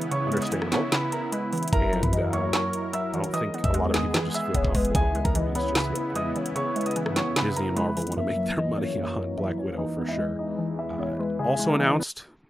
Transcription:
Already playing: synth pluck C#3 E3 G#3 B3, analog synth pad C#3 B3 E4
0.01 closed hi-hat
0.11 synth pluck C#3, grand piano C#5 C#6, closed hi-hat
0.32 synth pluck G#3, closed hi-hat
0.37 closed hi-hat
0.42 grand piano D#5 D#6, closed hi-hat
0.47 closed hi-hat
0.52 synth pluck E3, closed hi-hat
0.62 cross-stick
0.72 synth pluck B3, grand piano C#5 C#6, snare, clap, closed hi-hat
0.92 synth pluck C#3, grand piano B4 B5, snare, clap, closed hi-hat
1.12 grand piano A#4 A#5, closed hi-hat
1.32 synth pluck G#3, grand piano B4 B5, closed hi-hat
1.53 synth pluck E3, closed hi-hat, open hi-hat
1.58 closed hi-hat
1.63 closed hi-hat
1.68 closed hi-hat
1.73 808-style bass F#1, synth pluck F#2, analog synth pad F#3 A#4, grand piano A#4 A#5, soft synth lead E5, kick, closed hi-hat
1.92 synth pluck F#3, closed hi-hat
2.03 808-style bass F#2, grand piano B4 B5, kick, closed hi-hat
2.13 synth pluck E3, soft synth lead D#5, closed hi-hat
2.33 synth pluck A#3, soft synth lead C#5, grand piano C#5 C#6, closed hi-hat
2.53 synth pluck F#2, grand piano C#5 C#6, snare, clap, closed hi-hat
2.73 closed hi-hat
2.93 synth pluck F#3, soft synth lead E5, grand piano E5 E6, closed hi-hat
3.14 synth pluck E3, soft synth lead C#5, closed hi-hat
3.24 closed hi-hat
3.33 synth pluck E3, analog synth pad G#3 B3 G#4, grand piano D#5 D#6, closed hi-hat
3.54 synth pluck B3, soft synth lead D#5, closed hi-hat
3.64 808-style bass E2, grand piano E5 E6, kick, closed hi-hat
3.74 synth pluck G#3, closed hi-hat
3.94 synth pluck D#3, grand piano D#5 D#6, cross-stick, snare, clap, closed hi-hat
4.14 synth pluck E3, snare, clap, closed hi-hat
4.34 grand piano E5 E6, closed hi-hat
4.54 808-style bass E1, synth pluck B3, soft synth lead C#5, kick, closed hi-hat
4.65 808-style bass E1, kick
4.75 808-style bass E1, synth pluck G#3, soft synth lead B4, kick, closed hi-hat, open hi-hat
4.85 closed hi-hat
4.95 808-style bass C#2, analog synth pad C#3 B3 E4, synth pluck C#3, grand piano G#4 G#5, soft synth lead E5, kick, closed hi-hat
5.15 synth pluck G#3, closed hi-hat
5.25 808-style bass C#2, grand piano A#4 A#5, kick, closed hi-hat
5.35 synth pluck E3, soft synth lead D#5, closed hi-hat
5.55 synth pluck B3, grand piano B4 B5, soft synth lead C#5, closed hi-hat
5.75 synth pluck C#3, grand piano B4 B5, snare, clap, closed hi-hat
5.95 closed hi-hat
6.15 synth pluck G#3, grand piano D#5 D#6, soft synth lead E5, closed hi-hat
6.36 synth pluck E3, soft synth lead C#5, closed hi-hat
6.46 closed hi-hat
6.56 synth pluck C#3, grand piano C#5 C#6, closed hi-hat
6.76 synth pluck G#3, soft synth lead B4, closed hi-hat
6.81 closed hi-hat
6.86 grand piano D#5 D#6, closed hi-hat
6.91 closed hi-hat
6.96 synth pluck E3, closed hi-hat
7.06 cross-stick
7.16 synth pluck B3, grand piano C#5 C#6, snare, clap, closed hi-hat
7.36 synth pluck C#3, grand piano B4 B5, snare, clap, closed hi-hat
7.56 grand piano A#4 A#5, closed hi-hat
7.76 synth pluck G#3, grand piano B4 B5, closed hi-hat
7.97 synth pluck E3, closed hi-hat, open hi-hat
8.02 closed hi-hat
8.07 closed hi-hat
8.12 closed hi-hat
8.17 synth pluck F#2, analog synth pad F#2 E3 A#3, grand piano A#3 A#4, soft synth lead E5
8.37 synth pluck F#3
8.47 grand piano B3 B4
8.57 synth pluck E3, soft synth lead D#5
8.77 synth pluck A#3, grand piano C#4 C#5, soft synth lead C#5
8.97 synth pluck F#2, grand piano C#4 C#5
9.38 synth pluck F#3, grand piano E4 E5, soft synth lead E5
9.58 synth pluck E3, soft synth lead C#5
9.78 analog synth pad E2 E3 G#3, synth pluck E3, grand piano D#4 D#5
9.98 synth pluck B3, soft synth lead D#5
10.09 grand piano E4 E5
10.18 synth pluck G#3
10.39 grand piano D#4 D#5
10.59 synth pluck E3
10.79 grand piano E4 E5
10.99 synth pluck B3, soft synth lead C#5
11.19 synth pluck G#3, soft synth lead B4
11.39 analog synth pad C#3 B3 E4, synth pluck C#3, grand piano G#3 G#4, soft synth lead E5
11.59 synth pluck G#3
11.69 grand piano A#3 A#4
11.79 synth pluck E3, soft synth lead D#5
11.99 synth pluck B3, grand piano B4, soft synth lead C#5

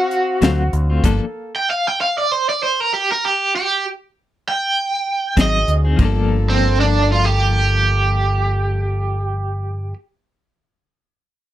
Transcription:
Already playing: horn section C4 F#4 F5, overdriven electric guitar F#4
0.11 closed hi-hat
0.41 fingered electric bass D2, clean electric guitar F#3 A3 C4 F4, snare, closed hi-hat
0.73 fingered electric bass D2, closed hi-hat
0.90 clean electric guitar A3 C4 F4
1.04 fingered electric bass G1, clean electric guitar F3 A#3 D4 A4, horn section A#3 A4, kick, closed hi-hat, crash
1.56 overdriven electric guitar G5
1.70 overdriven electric guitar F5
1.87 overdriven electric guitar G5
2.01 overdriven electric guitar F5
2.18 overdriven electric guitar D5
2.32 overdriven electric guitar C5
2.49 overdriven electric guitar D5
2.63 overdriven electric guitar C5
2.80 overdriven electric guitar A#4
2.94 overdriven electric guitar G4
3.12 overdriven electric guitar A#4
3.25 overdriven electric guitar G4
3.56 overdriven electric guitar G4
4.48 overdriven electric guitar G5
5.36 fingered electric bass G#1, clean electric guitar F#3 C4 D#4 G#4, horn section C4 F#4 G#4, kick, snare, closed hi-hat
5.41 overdriven electric guitar D#5
5.68 fingered electric bass D2, closed hi-hat
5.85 clean electric guitar C4 D#4 G#4
5.96 fingered electric bass G1, clean electric guitar F3 A#3, horn section A#3 F4 A4, kick, crash
6.02 clean electric guitar D4 A4
6.50 overdriven electric guitar C4
6.80 overdriven electric guitar D4
7.12 overdriven electric guitar F4
7.25 overdriven electric guitar G4

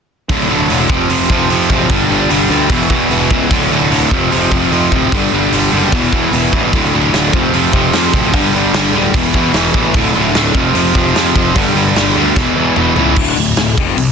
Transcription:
0.29 picked electric bass D1, distorted electric guitar D2 A2 D3, kick, open hi-hat
0.48 picked electric bass D1, distorted electric guitar D2 A2 D3
0.69 picked electric bass E1, distorted electric guitar D2 A2 D3, open hi-hat
0.90 picked electric bass F1, distorted electric guitar F2 C3 F3, kick
1.09 picked electric bass F1, distorted electric guitar F2 C3 F3, open hi-hat
1.30 picked electric bass F1, distorted electric guitar F2 C3 F3, kick
1.49 picked electric bass F2, distorted electric guitar F2 C3 F3, open hi-hat
1.70 picked electric bass D1, distorted electric guitar F2 C3 F3, kick
1.90 picked electric bass G1, distorted electric guitar G2 D3 G3, kick, open hi-hat
2.10 picked electric bass G1, distorted electric guitar G2 D3 G3
2.29 picked electric bass G1, distorted electric guitar G2 D3 G3, open hi-hat
2.49 picked electric bass D2, distorted electric guitar G2 D3 G3
2.70 picked electric bass E1, distorted electric guitar E2 B2 E3, kick, open hi-hat
2.90 picked electric bass E2, distorted electric guitar E2 B2 E3, kick
3.10 picked electric bass E1, distorted electric guitar E2 B2 E3, open hi-hat
3.30 picked electric bass C#2, distorted electric guitar E2 B2 E3, kick
3.50 picked electric bass D1, distorted electric guitar D2 A2 D3, kick, open hi-hat
3.70 picked electric bass D1, distorted electric guitar D2 A2 D3
3.90 picked electric bass D1, distorted electric guitar D2 A2 D3, open hi-hat
4.11 picked electric bass F1, distorted electric guitar F2 C3 F3, kick
4.31 picked electric bass F1, distorted electric guitar F2 C3 F3, open hi-hat
4.51 picked electric bass F1, distorted electric guitar F2 C3 F3, kick
4.71 picked electric bass F2, distorted electric guitar F2 C3 F3, open hi-hat
4.91 picked electric bass D1, distorted electric guitar F2 C3 F3, kick
5.12 picked electric bass G1, distorted electric guitar G2 D3 G3, kick, open hi-hat
5.32 picked electric bass G1, distorted electric guitar G2 D3 G3
5.52 picked electric bass G1, distorted electric guitar G2 D3 G3, open hi-hat
5.71 picked electric bass F#1, distorted electric guitar G2 D3 G3
5.92 picked electric bass E1, distorted electric guitar E2 B2 E3, kick, open hi-hat
6.12 picked electric bass E2, distorted electric guitar E2 B2 E3, kick
6.32 picked electric bass E1, distorted electric guitar E2 B2 E3, open hi-hat
6.53 picked electric bass A1, distorted electric guitar E2 B2 E3, kick
6.73 picked electric bass D1, distorted electric guitar D2 A2 D3, kick, open hi-hat
6.93 picked electric bass D1, distorted electric guitar D2 A2 D3
7.12 picked electric bass D1, distorted electric guitar D2 A2 D3, snare, open hi-hat
7.32 picked electric bass F1, distorted electric guitar F2 C3 F3, kick
7.53 picked electric bass F1, distorted electric guitar F2 C3 F3, open hi-hat
7.73 picked electric bass F1, distorted electric guitar F2 C3 F3, kick
7.92 distorted electric guitar F2 C3 F3, picked electric bass F2, snare, open hi-hat
8.13 picked electric bass D1, distorted electric guitar F2 C3 F3, kick
8.33 picked electric bass G1, distorted electric guitar G2 D3 G3, kick, open hi-hat
8.52 picked electric bass G1, distorted electric guitar G2 D3 G3
8.73 picked electric bass G1, distorted electric guitar G2 D3 G3, snare, open hi-hat
8.93 picked electric bass D1, distorted electric guitar G2 D3 G3
9.14 picked electric bass E1, distorted electric guitar E2 B2 E3, kick, open hi-hat
9.34 picked electric bass E2, distorted electric guitar E2 B2 E3, kick
9.53 picked electric bass E1, distorted electric guitar E2 B2 E3, snare, open hi-hat
9.74 picked electric bass A1, distorted electric guitar E2 B2 E3, kick
9.94 picked electric bass D1, distorted electric guitar D2 A2 D3, kick, open hi-hat
10.13 picked electric bass D1, distorted electric guitar D2 A2 D3
10.34 picked electric bass D1, distorted electric guitar D2 A2 D3, snare, open hi-hat
10.53 picked electric bass F1, distorted electric guitar F2 C3 F3, kick
10.73 picked electric bass F1, distorted electric guitar F2 C3 F3, open hi-hat
10.93 picked electric bass F1, distorted electric guitar F2 C3 F3, kick
11.13 picked electric bass F2, distorted electric guitar F2 C3 F3, snare, open hi-hat
11.34 picked electric bass F1, distorted electric guitar F2 C3 F3, kick
11.54 picked electric bass G1, distorted electric guitar G2 D3 G3, kick, open hi-hat
11.75 picked electric bass G1, distorted electric guitar G2 D3 G3
11.95 picked electric bass G1, distorted electric guitar G2 D3 G3, snare, open hi-hat
12.15 picked electric bass D2, distorted electric guitar G2 D3 G3
12.35 picked electric bass E1, distorted electric guitar E2 B2 E3, kick, snare
12.56 distorted electric guitar E2 B2 E3, picked electric bass E2
12.76 picked electric bass E1, distorted electric guitar E2 B2 E3, mid tom
12.96 picked electric bass C#2, distorted electric guitar E2 B2 E3, floor tom
13.16 picked electric bass D1, distorted electric guitar D2 A2 D3, kick, crash
13.36 picked electric bass D1, distorted electric guitar D2 A2, open hi-hat
13.57 picked electric bass D1, distorted electric guitar D2 A2, snare, open hi-hat
13.77 picked electric bass F1, distorted electric guitar F2 C3 F3, kick
13.97 picked electric bass C2, distorted electric guitar F2 C3, open hi-hat

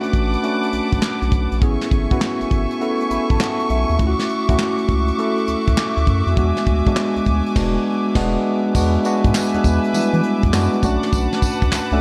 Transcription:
Already playing: tine electric piano A3 C#4 D4 F#4, string section B4 F#5 A5 D6
0.03 closed hi-hat
0.13 analog synth bass A1, kick, closed hi-hat
0.33 closed hi-hat
0.43 tine electric piano A3 C#4 D4 F#4, closed hi-hat
0.63 closed hi-hat
0.73 analog synth bass B1, closed hi-hat
0.92 analog synth bass B1, kick, closed hi-hat
1.02 snare, clap
1.22 analog synth bass B1, closed hi-hat
1.32 analog synth bass B1, kick, closed hi-hat
1.52 analog synth bass A#1, closed hi-hat
1.61 analog synth bass A1, string section A3 E5 G#5 C#6, tine electric piano B3 C#4 E4 G#4, kick, closed hi-hat
1.81 snare, closed hi-hat
1.91 analog synth bass G#1, kick, closed hi-hat
2.11 tine electric piano B3 C#4 E4 F#4, kick, closed hi-hat
2.21 snare, clap
2.41 analog synth bass G#1, closed hi-hat
2.51 analog synth bass G#1, kick, closed hi-hat
2.71 closed hi-hat
2.81 tine electric piano B3 C#4 E4 A4, closed hi-hat
3.01 closed hi-hat
3.10 analog synth bass A1, tine electric piano B5, closed hi-hat
3.30 analog synth bass A1, tine electric piano A5, kick, closed hi-hat
3.40 tine electric piano F#5, snare, clap
3.60 closed hi-hat
3.70 analog synth bass B1, tine electric piano E5, closed hi-hat
3.89 analog synth bass D#2, closed hi-hat
3.99 analog synth bass D2, tine electric piano A3 C#4 E4 F4, string section F#4 E5 D6, kick, closed hi-hat
4.07 tine electric piano F#4
4.19 snare, closed hi-hat
4.29 closed hi-hat
4.48 analog synth bass D2, tine electric piano A3 C#4 E4 F#4, kick, closed hi-hat
4.59 snare, clap
4.78 closed hi-hat
4.88 analog synth bass C#2, kick, closed hi-hat
5.08 closed hi-hat
5.18 tine electric piano A3 C#4 E4 A4, closed hi-hat
5.38 closed hi-hat
5.48 analog synth bass D2, closed hi-hat
5.68 analog synth bass D2, kick, closed hi-hat
5.77 snare, clap
5.97 analog synth bass D2, closed hi-hat
6.07 analog synth bass F#2, kick, closed hi-hat
6.27 analog synth bass F2, closed hi-hat
6.37 analog synth bass E2, tine electric piano G#3 B3 D4 F#4, string section G#5, kick, closed hi-hat
6.57 snare, closed hi-hat
6.67 analog synth bass D2, kick, closed hi-hat
6.87 tine electric piano G#3 B3 D4 F#4, kick, closed hi-hat
6.96 snare, clap
7.16 analog synth bass D2, closed hi-hat
7.26 analog synth bass D2, kick, closed hi-hat
7.46 closed hi-hat
7.56 analog synth bass E1, tine electric piano G#3 B3 D4 F#4, kick, snare, crash
8.15 analog synth bass E1, tine electric piano G#3 B3 D4 F#4, kick, snare, crash
8.75 analog synth bass E2, tine electric piano G#3 B3 D4 F#4, string section B4 E5 G#5 D6, kick, crash, tambourine
8.95 closed hi-hat
9.05 tine electric piano G#3 B3 D4 F#4, closed hi-hat, tambourine
9.24 analog synth bass G#2, kick, closed hi-hat
9.34 snare, clap, tambourine
9.54 analog synth bass E2, tine electric piano G#3 B3 D4 G#4, closed hi-hat
9.64 analog synth bass E2, kick, closed hi-hat, tambourine
9.84 closed hi-hat
9.94 analog synth bass E3, tine electric piano G3 B3 D4 E4, closed hi-hat, tambourine
10.01 tine electric piano G#3
10.13 analog synth bass E3, closed hi-hat
10.24 closed hi-hat
10.43 analog synth bass E2, kick, closed hi-hat
10.53 analog synth bass F#2, tine electric piano G#3 B3 D4 F#4, snare, clap, tambourine
10.73 closed hi-hat
10.82 analog synth bass B1, tine electric piano A3 C#4 D4 F#4, string section B4 F#5 A5, kick, closed hi-hat, tambourine
11.03 snare, closed hi-hat
11.13 analog synth bass B1, kick, closed hi-hat, tambourine
11.32 snare, closed hi-hat
11.42 kick, closed hi-hat, tambourine
11.62 analog synth bass D2, kick, closed hi-hat
11.72 analog synth bass C#2, snare, clap, tambourine
11.92 analog synth bass C#2, tine electric piano A3 C#4 D4 A4, closed hi-hat

